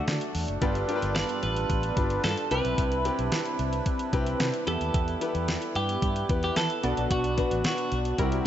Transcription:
Already playing: D3 F#3 A3 D4 F#4 A4 D5
0.08 D3, snare, closed hi-hat
0.21 closed hi-hat
0.35 E2, open hi-hat
0.48 F#1, closed hi-hat
0.61 G1 G2 G3 B3 D4 F4 G4 A4 B4 D5, kick, closed hi-hat
0.75 closed hi-hat
0.88 D4 F4 G4 A#4, closed hi-hat
0.96 B4
1.02 G1, closed hi-hat
1.16 D5, snare, closed hi-hat
1.29 closed hi-hat
1.43 A1 B4, closed hi-hat
1.56 closed hi-hat
1.70 A1, kick, closed hi-hat
1.83 closed hi-hat
1.96 G1 D4 F4 G4 B4, kick, closed hi-hat
2.10 closed hi-hat
2.24 G2 A4, snare, closed hi-hat
2.38 closed hi-hat
2.50 C2 C3 C4 E4 G4 B4 E5, closed hi-hat
2.65 B1, closed hi-hat
2.78 C2, kick, closed hi-hat
2.92 closed hi-hat
3.05 C4 E4 G4 B4, closed hi-hat
3.19 B1, closed hi-hat
3.32 snare, closed hi-hat
3.46 closed hi-hat
3.59 C2, closed hi-hat
3.73 closed hi-hat
3.86 kick, closed hi-hat
3.99 closed hi-hat
4.13 C2 C4 E4 G4 B4, kick, closed hi-hat
4.26 closed hi-hat
4.40 C3, snare, closed hi-hat
4.54 closed hi-hat
4.67 E2 E3 B3 E4 G4 A4 B4 E5, closed hi-hat
4.81 D#2, closed hi-hat
4.94 E2, kick, closed hi-hat
5.08 closed hi-hat
5.21 B3 E4 G4 B4, closed hi-hat
5.35 E2, closed hi-hat
5.48 snare, closed hi-hat
5.62 closed hi-hat
5.75 G2 G4, closed hi-hat
5.89 closed hi-hat
6.02 G2, kick, closed hi-hat
6.16 closed hi-hat
6.29 E2 B3 E4 G4 B4, kick, closed hi-hat
6.43 G4, closed hi-hat
6.56 E3 A4, snare, closed hi-hat
6.70 closed hi-hat
6.83 B1 B2 F#3 B3 D4 F#4 B4 D5, closed hi-hat
6.97 A#1, closed hi-hat
7.11 B1 F#4, kick, closed hi-hat
7.24 closed hi-hat
7.37 B3 D4 F#4 B4, kick, closed hi-hat
7.51 A1, closed hi-hat
7.64 F#4, snare, closed hi-hat
7.78 closed hi-hat
7.92 B1, closed hi-hat
8.05 closed hi-hat
8.18 C2 C3 G3 C4 E4 G4 A#4, kick, closed hi-hat
8.32 closed hi-hat

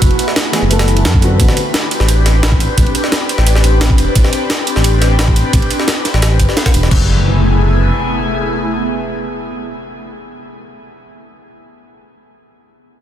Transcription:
Already playing: A3 E4 F#4 B4
0.02 F#1, kick, closed hi-hat, ride
0.11 ride
0.19 closed hi-hat, ride
0.28 snare
0.36 snare, closed hi-hat, ride
0.52 E3 A3 B3 G#4, snare, closed hi-hat, ride
0.62 F#1
0.69 E3 A3 B3 A4, closed hi-hat, ride
0.79 snare, ride
0.88 closed hi-hat
0.95 E3 A3 B3 A4, ride
1.05 F#2, snare, closed hi-hat, ride
1.14 kick
1.21 D3 B3 C4 F#4, closed hi-hat, ride
1.40 A1 C4 D4 G4, kick, closed hi-hat, ride
1.49 snare
1.57 closed hi-hat, ride
1.74 snare, closed hi-hat, ride
1.91 closed hi-hat, ride
2.00 A1, snare
2.09 closed hi-hat, ride
2.26 snare, closed hi-hat, ride
2.43 snare, closed hi-hat, ride
2.52 kick
2.60 closed hi-hat, ride
2.78 A1, kick, closed hi-hat, ride
2.87 ride
2.95 closed hi-hat, ride
3.04 snare
3.12 snare, closed hi-hat, ride
3.29 closed hi-hat, ride
3.38 A1, snare
3.47 closed hi-hat, ride
3.55 snare
3.64 A1, closed hi-hat, ride
3.81 snare, closed hi-hat, ride
3.90 kick
3.98 E1, closed hi-hat, ride
4.15 A1, kick, closed hi-hat, ride
4.24 snare
4.33 closed hi-hat, ride
4.50 snare, closed hi-hat, ride
4.67 closed hi-hat, ride
4.76 A1, snare
4.84 closed hi-hat, ride
5.02 snare, closed hi-hat, ride
5.19 snare, closed hi-hat, ride
5.28 kick
5.36 closed hi-hat, ride
5.53 A1, kick, closed hi-hat, ride
5.62 ride
5.71 closed hi-hat, ride
5.80 snare
5.88 snare, closed hi-hat, ride
6.05 snare, closed hi-hat, ride
6.14 A1, snare
6.22 snare, closed hi-hat, ride
6.40 G1, kick, closed hi-hat, ride
6.49 snare
6.57 snare, closed hi-hat, ride
6.66 kick, snare, ride
6.74 E1, closed hi-hat, ride
6.83 snare
6.91 F#1 A3 B3 E4 G#4, kick, crash, impact

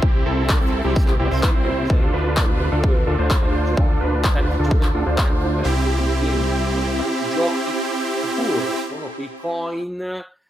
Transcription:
0.02 C2 C4 E4 G4, kick
0.26 C2 C4 E4 A4
0.49 kick, clap
0.61 C2 C4 E4 A4
0.84 C2 C4 E4 G4
0.96 kick
1.08 clap
1.20 C2 C4 E4 G4
1.31 C2 C4 E4 C5
1.43 kick, clap
1.55 C2 C4 E4 C5
1.90 D2 D4 F4 A4, kick
2.13 D2 D4 F4 B4
2.37 kick, clap
2.48 D2 D4 F4 B4
2.72 D2 D4 F4 A4
2.84 kick
3.07 D2 D4 F4 A4
3.19 D2 D4 F4 C5
3.30 kick, clap
3.42 D2 D4 F4 C5
3.77 D2 D4 F4 A4, kick
4.01 D2 D4 F4 B4
4.24 kick, clap
4.36 D2 D4 F4 B4
4.59 D2 D4 F4 A4
4.71 kick
4.83 clap
4.95 D2 D4 F4 A4
5.06 D2 D4 F4 C5
5.18 kick, clap
5.30 D2 D4 F4 C5
5.65 C2 C4 E4 G4

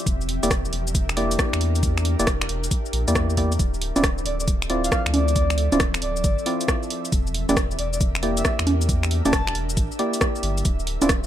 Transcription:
Already playing: G4 E5
0.06 E1 D4 A#4, kick, closed hi-hat, cabasa
0.21 cabasa
0.29 open hi-hat
0.43 E1 A#3 E4 G4 D5, closed hi-hat, cabasa
0.51 kick, cross-stick, closed hi-hat, cabasa
0.65 cabasa
0.73 E1, open hi-hat
0.87 cabasa
0.95 kick, closed hi-hat, cabasa
1.09 finger snap, cabasa
1.17 A#3 E4 G4 D5, open hi-hat
1.31 closed hi-hat, cabasa
1.39 kick, cross-stick, cabasa
1.53 E2, finger snap, cabasa
1.61 open hi-hat
1.75 closed hi-hat, cabasa
1.83 kick, closed hi-hat, cabasa
1.98 finger snap, cabasa
2.05 open hi-hat
2.19 E1 A#3 E4 G4 D5, closed hi-hat, cabasa
2.27 kick, cross-stick, closed hi-hat, cabasa
2.41 finger snap, cabasa
2.49 E1, open hi-hat
2.64 closed hi-hat, cabasa
2.71 kick, closed hi-hat, cabasa
2.86 cabasa
2.93 A#1, open hi-hat
3.08 E2 A#3 E4 G4 D5, closed hi-hat, cabasa
3.15 kick, cross-stick, cabasa
3.30 cabasa
3.37 A#3 E4 G4 D5, kick, open hi-hat
3.52 closed hi-hat, cabasa
3.59 D1 F3 C4 A4 E5, kick, closed hi-hat, cabasa
3.74 cabasa
3.82 open hi-hat
3.96 D1 C4 E4 F4 D5, closed hi-hat, high conga, cabasa
4.03 kick, cross-stick, closed hi-hat, cabasa
4.18 cabasa
4.25 D1 D5, open hi-hat
4.40 D5, cabasa
4.48 kick, closed hi-hat, cabasa
4.62 finger snap, cabasa
4.70 C4 E4 F4 D5, open hi-hat
4.84 F5, closed hi-hat, cabasa
4.92 F5, kick, cross-stick, cabasa
5.06 D2, finger snap, cabasa
5.14 D5, open hi-hat, high conga
5.28 closed hi-hat, cabasa
5.36 kick, closed hi-hat, cabasa
5.50 finger snap, cabasa
5.58 open hi-hat
5.72 D1 C4 E4 F4 D5, closed hi-hat, high conga, cabasa
5.80 kick, cross-stick, closed hi-hat, cabasa
5.94 finger snap, cabasa
6.02 D1 D5, open hi-hat
6.16 cabasa
6.24 G1, kick, closed hi-hat, cabasa
6.39 cabasa
6.46 C4 E4 F4 D5, open hi-hat
6.61 closed hi-hat, cabasa
6.68 kick, cross-stick, cabasa
6.83 cabasa
6.90 open hi-hat
7.05 closed hi-hat, cabasa
7.12 E1 D4 G4 A#4, kick, closed hi-hat, cabasa
7.27 cabasa
7.34 open hi-hat
7.49 E1 A#3 E4 G4 D5, closed hi-hat, high conga, cabasa
7.56 kick, cross-stick, closed hi-hat, cabasa
7.71 cabasa
7.78 E1 D5, open hi-hat
7.93 D5, cabasa
8.01 kick, closed hi-hat, cabasa
8.15 finger snap, cabasa
8.23 A#3 E4 G4 D5, open hi-hat
8.37 E5, closed hi-hat, cabasa
8.45 E5, kick, cross-stick, cabasa
8.59 E2, finger snap, cabasa
8.67 open hi-hat, high conga
8.81 closed hi-hat, cabasa
8.89 kick, closed hi-hat, cabasa
9.03 finger snap, cabasa
9.11 open hi-hat
9.25 E1 A#3 E4 G4 D5 A5, closed hi-hat, high conga, cabasa
9.33 kick, cross-stick, closed hi-hat, cabasa
9.47 finger snap, cabasa
9.55 E1, open hi-hat
9.69 cabasa
9.77 A1, kick, closed hi-hat, cabasa
9.92 cabasa
9.99 A#3 E4 G4 D5, open hi-hat
10.14 closed hi-hat, cabasa
10.21 kick, cross-stick, cabasa
10.36 cabasa
10.43 G1, open hi-hat
10.58 closed hi-hat, cabasa
10.65 D1 F3 C4 A4, kick, closed hi-hat, cabasa
10.79 cabasa
10.87 open hi-hat
11.02 D1 C4 E4 F4 D5, closed hi-hat, high conga, cabasa
11.09 kick, cross-stick, closed hi-hat, cabasa

